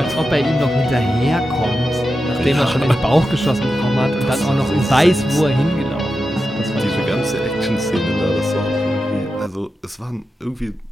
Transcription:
<<
  \new Staff \with { instrumentName = "Lead electric guitar" } { \time 4/4 \key cis \minor \tempo 4 = 76 dis''8 e''8 fis''4 dis''8 cis''4 cis''8~ | cis''8 b'16 b'8. cis''2 cis''8~ | cis''8 b'4. bis'4. r8 | }
  \new Staff \with { instrumentName = "Steel-string acoustic guitar" } { \time 4/4 \key cis \minor <dis fis b dis' b'>8 <b b'>8 <fis b dis' b'>8 <b dis' b'>4 <b dis' b'>8 <fis b dis' b'>4 | <cis gis cis' e' gis'>8 <cis' e' gis'>8 <gis cis' e' gis'>8 <cis' e' gis'>4 <cis' e' gis'>8 <gis cis' e' gis'>4 | <cis a cis' e' a'>8 <cis' e' a'>8 <a cis' e' a'>8 <cis' e' a'>8 <gis, dis gis bis dis' gis'>8 <gis bis dis' gis'>8 <gis bis dis' gis'>4 | }
  \new Staff \with { instrumentName = "String section" } { \time 4/4 \key cis \minor << { <dis, b fis''>1 | <cis, gis gis'>1 | <cis, a e''>2 <gis, bis dis''>2 | } \\ { <dis fis'>1 | <cis e'>1~ | <cis e'>2 <dis gis'>2 | } >> }
  \new Staff \with { instrumentName = "Grand piano" } { \clef bass \time 4/4 \key cis \minor dis,16 b,16 dis16 b16 fis16 dis16 b,16 dis16 b,16 b'16 dis16 b16 fis16 dis16 b,16 dis16 | cis,16 gis,16 cis16 gis16 e16 cis16 gis,16 cis16 gis,16 gis'16 cis16 gis16 e16 cis16 gis,16 cis16 | cis,16 a,16 cis16 e'16 cis'16 cis16 a,16 cis16 gis,16 dis16 bis16 gis'16 dis'16 bis16 dis16 bis16 | }
>>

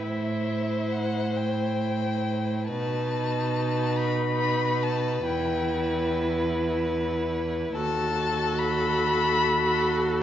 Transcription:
<<
  \new Staff \with { instrumentName = "Violin" } { \time 6/8 \key b \phrygian \tempo 4. = 47 e''4 fis''8 g''4. | a''4. b''4 a''8 | g''4 r2 | a''4 b''2 | }
  \new Staff \with { instrumentName = "Violin" } { \time 6/8 \key b \phrygian c''2. | b'2.~ | b'2. | a'2. | }
  \new Staff \with { instrumentName = "Viola" } { \time 6/8 \key b \phrygian e'2. | dis'2. | e'2. | fis'2. | }
  \new Staff \with { instrumentName = "Cello" } { \clef bass \time 6/8 \key b \phrygian a,2. | b,2. | e,2. | dis,2. | }
>>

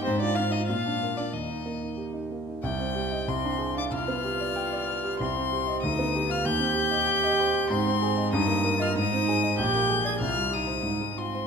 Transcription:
<<
  \new Staff \with { instrumentName = "Violin" } { \time 2/4 \key ees \major \tempo 4 = 94 c''16 d''16 f''16 ees''16 f''8. d''16 | ees''4 r4 | \key c \minor g''4 c'''8. d'''16 | f'''2 |
c'''4 ees'''8. f'''16 | g'''2 | \key aes \lydian c'''4 ees'''8. f'''16 | ees'''4 g'''8. aes'''16 |
f'''8 ees'''4 c'''8 | }
  \new Staff \with { instrumentName = "Cello" } { \time 2/4 \key ees \major c'16 d'16 f'16 ees'16 f'8. d'16 | ees'4 r4 | \key c \minor g4 c'8. d'16 | f'2 |
c'4 ees'8. f'16 | g'2 | \key aes \lydian c'4 ees'8. f'16 | ees'4 g'8. aes'16 |
f'8 ees'4 c'8 | }
  \new Staff \with { instrumentName = "Grand piano" } { \time 2/4 \key ees \major aes,16 f'16 c'16 f'16 bes,16 d'16 bes16 d'16 | ees,16 ees'16 bes16 ees'16 g'16 ees'16 bes16 ees'16 | \key c \minor c,16 c'16 g'16 ees''16 c,16 d'16 aes'16 f''16 | c,16 b16 g'16 d''16 g''16 d''16 b'16 g'16 |
c,16 c'16 g'16 ees''16 d,16 b16 g'16 f''16 | ees,16 c'16 g'16 ees''16 g''16 ees''16 c''16 g'16 | \key aes \lydian aes,16 c'16 aes'16 ees''16 g,16 bes16 bes'16 ees''16 | aes,16 c'16 aes'16 ees''16 bes,,16 bes16 aes'16 d''16 |
c,16 g16 g'16 c''16 aes,16 aes16 f'16 c''16 | }
>>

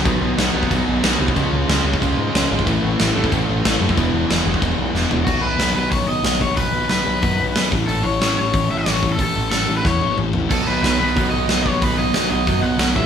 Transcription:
<<
  \new Staff \with { instrumentName = "Overdriven electric guitar" } { \time 4/4 \key b \mixolydian \tempo 4 = 184 r1 | r1 | r1 | r1 |
fis'8 b'4 b'8 cis''8 dis''4 cis''8 | b'4 b'2~ b'8 r8 | a'8 cis''8 cis''8 cis''4 e''16 cis''4 a'16 | a'4 a'8. b'16 cis''4 r4 |
a'8 b'8 b'8 b'4 dis''4 cis''8 | b'8 dis''4 dis''4 fis''4 e''8 | }
  \new Staff \with { instrumentName = "Distorted electric guitar" } { \clef bass \time 4/4 \key b \mixolydian <b, dis fis b dis'>4 <b, dis fis b dis'>8 <b, dis fis b dis'>8 <b, dis fis b dis'>4 <b, dis fis b dis'>8 <b, dis fis b dis'>8 | <cis gis cis' eis'>4 <cis gis cis' eis'>8 <cis gis cis' eis'>8 <cis gis cis' eis'>4 <cis gis cis' eis'>8 <cis gis cis' eis'>8 | <a, e a cis' e'>4 <a, e a cis' e'>8 <a, e a cis' e'>8 <a, e a cis' e'>4 <a, e a cis' e'>8 <a, e a cis' e'>8 | <e gis b e'>4 <e gis b e'>8 <e gis b e'>8 <e gis b e'>4 <e gis b e'>8 <e gis b e'>8 |
<b, dis fis b dis'>8 <b, dis fis b dis'>8 <b, dis fis b dis'>8 <b, dis fis b dis'>8 <b, dis fis b dis'>8 <b, dis fis b dis'>8 <b, dis fis b dis'>8 <b, dis fis b dis'>8 | <b, dis fis b dis'>8 <b, dis fis b dis'>8 <b, dis fis b dis'>8 <b, dis fis b dis'>8 <b, dis fis b dis'>8 <b, dis fis b dis'>8 <b, dis fis b dis'>8 <a, e a cis' e'>8 | <a, e a cis' e'>8 <a, e a cis' e'>8 <a, e a cis' e'>8 <a, e a cis' e'>8 <a, e a cis' e'>8 <a, e a cis' e'>8 <a, e a cis' e'>8 <a, e a cis' e'>8 | <a, e a cis' e'>8 <a, e a cis' e'>8 <a, e a cis' e'>8 <a, e a cis' e'>8 <a, e a cis' e'>8 <a, e a cis' e'>8 <a, e a cis' e'>8 <a, e a cis' e'>8 |
<b, dis fis b dis'>8 <b, dis fis b dis'>8 <b, dis fis b dis'>8 <b, dis fis b dis'>8 <b, dis fis b dis'>8 <b, dis fis b dis'>8 <b, dis fis b dis'>8 <b, dis fis b dis'>8 | <b, dis fis b dis'>8 <b, dis fis b dis'>8 <b, dis fis b dis'>8 <b, dis fis b dis'>8 <b, dis fis b dis'>8 <b, dis fis b dis'>8 <b, dis fis b dis'>8 <a, e a cis' e'>8 | }
  \new Staff \with { instrumentName = "Overdriven electric guitar" } { \clef bass \time 4/4 \key b \mixolydian <b, fis b>4 <b, fis b>8 <b, fis b>8 <b, fis b>4 <b, fis b>8 <b, fis b>8 | <cis gis cis'>4 <cis gis cis'>8 <cis gis cis'>8 <cis gis cis'>4 <cis gis cis'>8 <cis gis cis'>8 | <a, e a>4 <a, e a>8 <a, e a>8 <a, e a>4 <a, e a>8 <a, e a>8 | <e, b, e>4 <e, b, e>8 <e, b, e>8 <e, b, e>4 <e, b, e>8 <e, b, e>8 |
r1 | r1 | r1 | r1 |
<b, fis b>8 <b, fis b>8 <b, fis b>8 <b, fis b>8 <b, fis b>8 <b, fis b>8 <b, fis b>8 <b, fis b>8 | <b, fis b>8 <b, fis b>8 <b, fis b>8 <b, fis b>8 <b, fis b>8 <b, fis b>8 <b, fis b>8 <a, e a>8 | }
  \new Staff \with { instrumentName = "Distorted electric guitar" } { \clef bass \time 4/4 \key b \mixolydian <b, fis b>4. <b, fis b>2~ <b, fis b>8 | <cis gis cis'>4. <cis gis cis'>2~ <cis gis cis'>8 | <a, e a>4. <a, e a>2~ <a, e a>8 | <e, b, e>4. <e, b, e>2~ <e, b, e>8 |
r1 | r1 | r1 | r1 |
r1 | r1 | }
  \new Staff \with { instrumentName = "Picked electric bass" } { \clef bass \time 4/4 \key b \mixolydian b,,8 b,,8 b,,8 b,,8 b,,8 b,,8 b,,8 c,8 | cis,8 cis,8 cis,8 cis,8 cis,8 gis,8 cis,8 gis,,8 | a,,8 a,,8 a,,8 a,,8 a,,8 a,,8 a,,8 fis,8 | e,,8 e,,8 e,,8 e,,8 e,,8 b,,8 e,,8 e,,8 |
b,,8 b,,8 b,,8 b,,8 b,,8 b,,8 b,,8 b,,8 | b,,8 b,,8 b,,8 b,,8 fis,8 b,,8 b,,8 a,,8 | a,,8 a,,8 a,,8 a,,8 a,,8 a,,8 a,,8 a,,8 | a,,8 a,,8 a,,8 a,,8 e,8 a,,8 a,,8 a,,8 |
b,,8 b,,8 b,,8 b,,8 b,,8 b,,8 b,,8 b,,8 | b,,8 b,,8 b,,8 b,,8 fis,8 b,,8 b,,8 a,,8 | }
  \new DrumStaff \with { instrumentName = "Drums" } \drummode { \time 4/4 <cymc bd>4 <cymc sn>8. bd16 <cymc bd>4 <cymc sn>8. bd16 | <cymc bd>4 <cymc sn>8. bd16 <cymc bd>4 <cymc sn>8. bd16 | <cymc bd>4 <cymc sn>8. bd16 <cymc bd>4 <cymc sn>8. bd16 | <cymc bd>4 <cymc sn>8. bd16 <cymc bd>4 sn8 tomfh8 |
<cymc bd>4 <hho sn>4 <hho bd>4 <hho sn>8 bd8 | <hho bd>4 <hho sn>4 <hho bd>4 <hho sn>8 bd8 | hho4 <hho sn>4 <hho bd>4 <hho sn>8 bd8 | <hho bd>4 <hho sn>4 <bd sn>8 tommh8 toml8 tomfh8 |
<cymc hho bd>4 <hho sn>4 <hho bd>4 <hho sn>8 bd8 | <hho bd>4 <hho sn>4 <hho bd>4 <hho sn>8 bd8 | }
>>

